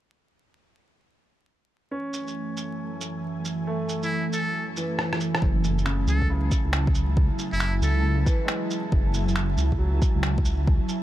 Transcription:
1.91 F#2 E3 A3 C#4 G#5
2.13 shaker
2.27 shaker
2.57 shaker
3.01 shaker
3.45 shaker
3.67 A3
3.89 shaker
4.03 E4, shaker
4.33 A4, shaker
4.76 E3, shaker
4.99 cross-stick
5.13 cross-stick
5.20 shaker
5.35 cross-stick
5.42 F#1 F#3 E4 G#5 A5, kick
5.64 shaker
5.78 shaker
5.85 C#3, finger snap
6.07 C#2 A4, shaker
6.22 kick
6.30 C#3
6.51 kick, shaker
6.65 C#2
6.73 finger snap
6.87 kick
6.95 shaker
7.17 kick
7.39 shaker
7.53 F#1 E4, shaker
7.60 finger snap
7.82 C#2 A4, shaker
8.26 E3, kick, shaker
8.45 G#3, finger snap
8.71 shaker
8.92 F#1, kick
9.14 shaker
9.28 shaker
9.36 finger snap
9.57 C#2, shaker
9.72 kick
9.78 F#3
10.02 kick, shaker
10.15 C#2
10.23 finger snap
10.38 kick
10.45 shaker
10.67 kick
10.89 shaker

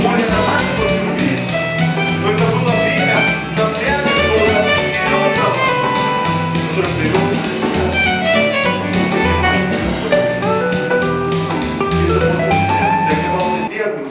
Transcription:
Already playing: G4
0.00 F#2 F#3 B3 D4 G4
0.17 snare
0.28 G2 D3 F#3 B3 D4 G4 B4, kick, crash
0.47 G3 B3 D4 F#4 G4
0.58 C2 D3 F#3 B3 D4 G4 C5, kick, hi-hat pedal, ride
0.77 D5, kick, ride
0.88 D2 D3 F#3 B3 D4 G4, kick, ride
1.06 G3 B3 D4 F#4 A4
1.18 B1 D3 F#3 B3 D4 G4, kick, hi-hat pedal, ride
1.37 ride
1.48 E1 E3 B3 E4 G4 B4 E5, kick, ride
1.78 F#1 E3 B3 E4 G4 B4 F#5, kick, hi-hat pedal, ride
1.96 G3 B3 E4 G4 B4 G5
2.08 G1 E3 B3 E4 G4 B4, kick, ride
2.37 B1 E3 B3 E4 G4 B4, kick, hi-hat pedal, ride
2.67 A1 E3 G3 C#4 E4 A4 E5, kick, ride
2.97 B1 E3 G3 C#4 E4 A4 F#5, kick, hi-hat pedal, ride
3.15 A3 C#4 E4 G4 A4 G5
3.26 C#2 E3 G3 C#4 E4 A4, kick, ride
3.56 E2 E3 G3 C#4 E4 A4, kick, hi-hat pedal, ride
3.75 ride
3.86 D2 D3 A3 C4 F#4 A4, kick, ride
4.05 C#5, snare
4.15 E2 D3 A3 C4 F#4 A4 D5, kick, hi-hat pedal, ride
4.26 snare
4.35 E5, snare
4.46 F#2 D3 A3 C4 D4 F#4 A4 F#5, kick, ride
4.65 D5
4.76 E2 D3 A3 C4 F#4 A4, kick, hi-hat pedal, ride
4.94 F#4, ride
5.05 D2 D3 G3 A3 C4 D4 G4 A4, kick, ride
5.24 A4
5.35 B1 D3 G3 C4 D4 G4 B4, kick, hi-hat pedal, ride
5.54 C5, ride
5.65 C2 D3 G3 C4 D4 G4 B4, kick, ride
5.83 A3 C4 D4 G4 A4
5.95 D2 D3 G3 C4 D4 G4, kick, hi-hat pedal, ride
6.24 G1 E3 G3 B3 E4 G4 B4, kick, ride
6.54 F#1 E3 B3 E4 G4 B4, kick, hi-hat pedal, ride
6.73 ride
6.84 E1 E3 B3 E4 G4 B4, kick, ride
7.03 snare
7.14 G1 E3 G3 B3 E4 G4 B4, kick, hi-hat pedal, ride
7.33 muted upright bass stroke, snare, ride
7.44 D2 D3 A3 C4 F#4 A4, kick, ride
7.54 snare
7.62 A3 C4 D4 F#4 A4, snare
7.73 E2 D3 A3 C4 F#4 A4, kick, hi-hat pedal, ride
7.92 G5, ride
8.03 F#2 D3 A3 C4 F#4 A4 F#5, kick, ride
8.22 E5
8.33 A2 D3 A3 C4 F#4 A4 D5, kick, hi-hat pedal, ride
8.52 C#5
8.63 G2 D3 F#3 B3 D4 G4 B4, kick, ride
8.82 D4
8.93 D2 D3 F#3 B3 D4 F#4 G4, kick, hi-hat pedal, ride
9.11 G3 B3 D4 F#4 G4 A4, ride
9.22 E2 D3 F#3 B3 D4 G4 B4, kick
9.42 F#4
9.52 F#2 D3 F#3 B3 D4 G4, hi-hat pedal
9.71 snare
9.82 D2 D3 F#3 B3 D4 G4, kick, crash
10.01 muted upright bass stroke
10.12 B1 D3 F#3 G3 B3 D4 F#4 G4 D5, kick, hi-hat pedal, ride
10.31 ride
10.42 G1 D3 F#3 B3 D4 G4 A4, kick, ride
10.60 B4, muted upright bass stroke
10.71 F#1 D3 F#3 B3 D4 G4, kick, hi-hat pedal, ride
10.90 G3 B3 E4 G4 B4
11.01 E1 E3 B3 E4 G4 B4, kick, ride
11.31 G1 E3 B3 E4 G4 B4, kick, hi-hat pedal, ride
11.50 G3 B3 E4 G4 B4, ride
11.61 D2 E3 B3 E4 G4 B4, kick, ride
11.80 G4
11.91 E2 E3 B3 E4 G4 B4, kick, hi-hat pedal, ride
12.09 A4, ride
12.21 A2 E3 G3 C#4 E4 A4 B4, kick, ride
12.39 E5
12.50 G2 E3 G3 C#4 E4 A4 G5, kick, hi-hat pedal, ride
12.68 A3 C#4 E4 G4 A4 A5, ride
12.80 F#2 E3 G3 C#4 E4 A4 A5, kick
13.09 E2 E3 G3 C#4 E4 A4, kick, hi-hat pedal, ride
13.39 D2 D3 A3 C4 F#4 A4, kick, ride

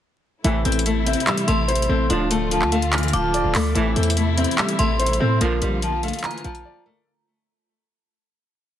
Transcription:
0.44 A1 A2 C3 E3 A3 E4, closed hi-hat
0.65 A1 C4 A4, closed hi-hat
0.72 closed hi-hat
0.79 closed hi-hat
0.86 A3, closed hi-hat
1.06 C4 E5, closed hi-hat
1.13 closed hi-hat
1.20 closed hi-hat
1.27 G3 E6, clap, closed hi-hat
1.38 closed hi-hat
1.48 A1 A3 E5 C6, closed hi-hat
1.68 C5, closed hi-hat
1.75 closed hi-hat
1.82 closed hi-hat
1.89 A1 C4 A4
2.10 D1 A2 D3 F3 D4 F4, closed hi-hat
2.31 A3 A4, closed hi-hat
2.51 F3, closed hi-hat
2.62 D2, clap
2.72 A3 F5, closed hi-hat
2.82 closed hi-hat
2.93 E3 F6, clap, closed hi-hat
2.98 closed hi-hat
3.03 closed hi-hat
3.08 closed hi-hat
3.13 D1 F3 F5 D6, closed hi-hat
3.34 D5, closed hi-hat
3.44 D1
3.55 D2 A3 A4, clap, open hi-hat
3.75 A1 A2 C3 E3 A3 E4, closed hi-hat
3.96 E2 C4 A4, closed hi-hat
4.03 closed hi-hat
4.10 closed hi-hat
4.17 A3, closed hi-hat
4.37 C4 E5, closed hi-hat
4.44 closed hi-hat
4.51 closed hi-hat
4.58 G3 E6, clap, closed hi-hat
4.69 closed hi-hat
4.78 A1 A3 E5 C6, closed hi-hat
4.99 C5, closed hi-hat
5.06 closed hi-hat
5.13 closed hi-hat
5.20 A2 C4 A4
5.41 A#1 A#2 D3 F3 A#3 F4, closed hi-hat
5.62 A#1 G3 A#4, closed hi-hat
5.82 F3, closed hi-hat
6.03 A3 F5, closed hi-hat
6.08 closed hi-hat
6.13 closed hi-hat
6.19 closed hi-hat
6.23 E3 A#5 F6, clap, closed hi-hat
6.31 closed hi-hat
6.38 closed hi-hat
6.44 A#1 F3 F5, closed hi-hat
6.55 closed hi-hat
6.65 D5
6.86 A3 A#4

